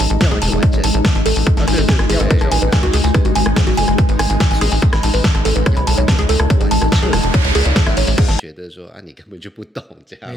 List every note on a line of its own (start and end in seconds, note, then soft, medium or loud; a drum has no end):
0.00 8.17 G#3 medium
0.00 8.17 D#4 medium
0.10 0.17 A1 medium
0.10 0.17 A5 medium
0.10 closed hi-hat soft
0.21 0.31 A5 medium
0.21 kick loud
0.21 snare loud
0.21 closed hi-hat medium
0.31 0.38 B1 medium
0.31 0.38 G#4 loud
0.31 closed hi-hat medium
0.42 0.49 E1 loud
0.42 0.49 A5 loud
0.42 open hi-hat loud
0.52 0.59 E1 medium
0.52 0.62 A5 medium
0.52 closed hi-hat medium
0.63 0.70 C#5 medium
0.63 kick loud
0.63 closed hi-hat medium
0.73 0.80 A1 medium
0.73 0.83 C#5 medium
0.73 closed hi-hat soft
0.84 0.91 A1 medium
0.84 0.88 A5 loud
0.84 open hi-hat loud
0.94 1.01 A1 medium
0.94 1.01 A5 medium
0.94 closed hi-hat soft
1.05 1.14 A5 medium
1.05 kick loud
1.05 snare loud
1.05 closed hi-hat medium
1.15 1.22 A1 medium
1.15 1.19 A5 medium
1.15 closed hi-hat soft
1.26 1.33 A1 loud
1.26 1.33 A4 loud
1.26 open hi-hat loud
1.36 1.43 A1 medium
1.36 1.46 A5 medium
1.36 open hi-hat medium
1.47 1.54 G#4 medium
1.47 kick loud
1.47 closed hi-hat medium
1.57 1.64 G#1 medium
1.57 1.61 A5 medium
1.57 snare soft
1.57 closed hi-hat medium
1.68 1.75 G#1 loud
1.68 1.72 G#5 loud
1.68 cross-stick soft
1.68 open hi-hat loud
1.78 1.85 G#1 medium
1.78 1.88 A4 medium
1.78 open hi-hat medium
1.89 1.98 G#5 medium
1.89 kick loud
1.89 snare loud
1.99 2.06 G#1 medium
1.99 2.09 G#5 medium
1.99 cross-stick medium
1.99 closed hi-hat soft
2.10 2.17 G#1 loud
2.10 2.17 G#4 loud
2.10 open hi-hat loud
2.20 2.27 G#1 medium
2.20 2.24 A4 medium
2.20 closed hi-hat soft
2.31 2.38 B4 medium
2.31 kick loud
2.31 closed hi-hat medium
2.41 2.48 A1 medium
2.41 2.45 A5 medium
2.41 cross-stick soft
2.41 closed hi-hat soft
2.52 2.59 A1 loud
2.52 2.56 G#5 loud
2.52 open hi-hat loud
2.62 2.69 A1 medium
2.62 2.72 B4 medium
2.62 closed hi-hat medium
2.73 2.82 G#5 medium
2.73 kick loud
2.73 cross-stick medium
2.73 snare loud
2.73 closed hi-hat medium
2.83 2.90 C#2 medium
2.83 2.90 F#4 loud
2.83 closed hi-hat medium
2.93 3.01 C#2 loud
2.93 3.01 G#4 loud
2.93 open hi-hat loud
3.04 3.11 C#2 medium
3.04 3.14 G#5 medium
3.04 closed hi-hat medium
3.14 3.22 B4 medium
3.14 kick loud
3.14 cross-stick soft
3.14 closed hi-hat loud
3.25 3.32 G#1 medium
3.25 3.32 F#4 medium
3.25 closed hi-hat medium
3.35 3.43 G#1 loud
3.35 3.40 G#5 loud
3.35 open hi-hat loud
3.46 3.53 G#1 medium
3.46 3.53 G#5 medium
3.46 cross-stick medium
3.46 closed hi-hat medium
3.56 3.66 G#5 medium
3.56 kick loud
3.56 snare loud
3.56 closed hi-hat loud
3.67 3.74 A1 medium
3.67 3.74 F#4 loud
3.67 closed hi-hat medium
3.77 3.85 F#1 loud
3.77 3.85 G#5 loud
3.77 open hi-hat loud
3.88 3.95 F#1 medium
3.88 3.98 G#5 medium
3.88 cross-stick soft
3.88 closed hi-hat medium
3.98 4.06 B4 medium
3.98 kick loud
3.98 closed hi-hat medium
4.09 4.16 G#1 medium
4.09 4.19 B4 medium
4.09 closed hi-hat medium
4.19 4.27 G#1 loud
4.19 4.24 G#5 loud
4.19 cross-stick medium
4.19 open hi-hat loud
4.30 4.37 G#1 medium
4.30 4.37 G#5 medium
4.30 closed hi-hat medium
4.40 4.50 G#5 medium
4.40 kick loud
4.40 snare loud
4.40 closed hi-hat medium
4.51 4.58 A1 medium
4.51 4.55 G#5 medium
4.51 closed hi-hat medium
4.61 4.69 A1 medium
4.61 4.69 G#4 loud
4.61 cross-stick soft
4.61 open hi-hat loud
4.72 4.79 A1 medium
4.72 4.82 G#5 medium
4.72 open hi-hat medium
4.82 4.90 A4 medium
4.82 kick loud
4.82 closed hi-hat medium
4.93 5.00 A1 medium
4.93 4.97 B5 medium
4.93 cross-stick medium
4.93 snare soft
4.93 closed hi-hat medium
5.03 5.11 A1 loud
5.03 5.08 A5 loud
5.03 open hi-hat loud
5.14 5.21 A1 medium
5.14 5.24 B4 medium
5.14 open hi-hat medium
5.24 5.33 A5 medium
5.24 kick loud
5.24 snare loud
5.24 closed hi-hat loud
5.35 5.42 A1 medium
5.35 5.45 A5 medium
5.35 cross-stick soft
5.35 closed hi-hat medium
5.45 5.52 A1 loud
5.45 5.52 A4 loud
5.45 open hi-hat loud
5.56 5.63 A1 medium
5.56 5.60 B4 medium
5.56 closed hi-hat medium
5.66 5.73 C#5 medium
5.66 kick loud
5.66 cross-stick medium
5.66 closed hi-hat medium
5.77 5.84 B1 medium
5.77 5.81 B5 medium
5.77 closed hi-hat medium
5.87 5.94 B1 loud
5.87 5.92 A5 loud
5.87 open hi-hat loud
5.98 6.05 B1 medium
5.98 6.08 C#5 medium
5.98 closed hi-hat medium
6.08 6.18 A5 medium
6.08 kick loud
6.08 cross-stick soft
6.08 snare loud
6.08 closed hi-hat loud
6.19 6.26 C#2 medium
6.19 6.26 G#4 loud
6.19 closed hi-hat soft
6.29 6.36 C#2 loud
6.29 6.36 A4 loud
6.29 open hi-hat loud
6.40 6.47 C#2 medium
6.40 6.50 A5 medium
6.40 cross-stick medium
6.40 closed hi-hat medium
6.50 6.57 C#5 medium
6.50 kick loud
6.50 closed hi-hat loud
6.50 noise sweep medium
6.61 6.68 A1 medium
6.61 6.68 G#4 medium
6.61 closed hi-hat medium
6.71 6.78 A1 loud
6.71 6.75 A5 loud
6.71 open hi-hat loud
6.82 6.89 A1 medium
6.82 6.89 A5 medium
6.82 cross-stick soft
6.82 closed hi-hat medium
6.92 7.02 A5 medium
6.92 kick loud
6.92 snare loud
6.92 closed hi-hat loud
7.03 7.10 B1 medium
7.03 7.10 G#4 loud
7.03 closed hi-hat medium
7.13 7.20 E1 loud
7.13 7.20 A5 loud
7.13 cross-stick medium
7.13 snare soft
7.13 open hi-hat loud
7.24 7.31 E1 medium
7.24 7.34 A5 medium
7.24 closed hi-hat medium
7.34 7.41 C#5 medium
7.34 kick loud
7.34 closed hi-hat medium
7.45 7.52 C#2 medium
7.45 7.54 C#5 medium
7.45 closed hi-hat medium
7.55 7.62 C#2 loud
7.55 7.62 G#4 loud
7.55 cross-stick soft
7.55 open hi-hat loud
7.66 7.73 C#2 medium
7.66 7.75 C#5 medium
7.66 closed hi-hat medium
7.76 7.83 A5 medium
7.76 kick loud
7.76 snare loud
7.76 closed hi-hat loud
7.86 7.94 A1 medium
7.86 7.96 E5 medium
7.86 cross-stick medium
7.86 closed hi-hat medium
7.97 8.04 A1 loud
7.97 8.04 C#5 loud
7.97 open hi-hat loud
8.07 8.15 A1 medium
8.07 8.15 C#5 medium
8.07 open hi-hat medium
8.18 8.25 G#4 medium
8.18 kick loud
8.18 closed hi-hat loud
8.18 crash medium
8.28 8.36 G#1 medium
8.28 8.33 A5 medium
8.28 snare soft
8.28 closed hi-hat medium